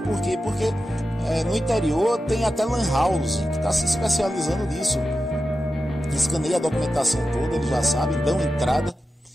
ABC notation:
X:1
M:4/4
L:1/16
Q:1/4=108
K:Bb
V:1 name="Soft synth lead"
f4 z6 c2 d4 | B3 c3 d2 e3 f3 g2- | g2 e12 z2 | c2 B6 d2 d4- d B |]
V:2 name="Woodwind section"
z16 | z16 | z16 | [B,da]12- [B,da]2 [G,FB]2 |]
V:3 name="Clean electric guitar"
[G,,D,F,B,D] [F,B,D]2 [F,B,D] [G,,D,F,B,D]2 [D,F,B,D] [F,B,D]2 [F,B,D] [D,F,B,D] [F,B,D] [G,,D,F,B,D]2 [D,F,B,D]2 | [C,G,B,E] [G,B,E]2 [G,B,E] [C,G,B,E]2 [C,G,B,E] [G,B,E]2 [G,B,E] [C,G,B,E] [G,B,E] [C,G,B,E]2 [C,G,B,E]2 | [C,G,B,E] [G,B,E]2 [G,B,E] [C,G,B,E] [G,B,E] [C,G,B,E] [G,B,E]2 [G,B,E] [C,G,B,E] [G,B,E] [C,G,B,E]2 [C,G,B,E]2 | [B,,D,F,B,DA]3 [F,B,DA] [B,,D,F,B,D]3 [F,B,DA] [F,B,DA] [F,B,DA] [F,B,DA] [F,B,DA] [B,,D,F,B,DA]2 [F,B,DB] [F,B,DB] |]
V:4 name="Picked electric bass" clef=bass
G,,,2 z G,,,3 A,,,8 z2 | C,,2 z C,,3 E,,8 z2 | C,,2 z C,,3 D,,8 z2 | B,,,2 z B,,,3 D,,8 G,,,2 |]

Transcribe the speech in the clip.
Por quê? Porque é, no interior tem até Lan House, que está se especializando nisso. Escaneia a documentação toda, eles já sabem, dão entrada.